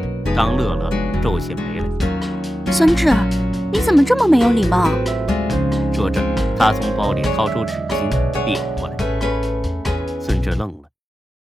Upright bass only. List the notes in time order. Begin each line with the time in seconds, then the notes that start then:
0.03 B1
0.25 F1
1.14 E1
1.36 B1
1.79 E1
2.00 D#2
2.88 A#1
3.10 A#1
3.53 D#2
3.75 D2
4.63 A1
4.85 A1
5.28 D2
5.50 C#2
6.37 G#1
6.59 G#1
7.02 C#2
7.24 E2
8.12 B1
8.34 B1
8.77 E2
8.99 A1
9.64 E2
9.86 E2
10.29 B1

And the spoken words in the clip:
张乐乐皱起眉来：“孙志，你怎么这么没有礼貌？”说着，他从包里掏出纸巾递了过来。孙志愣了，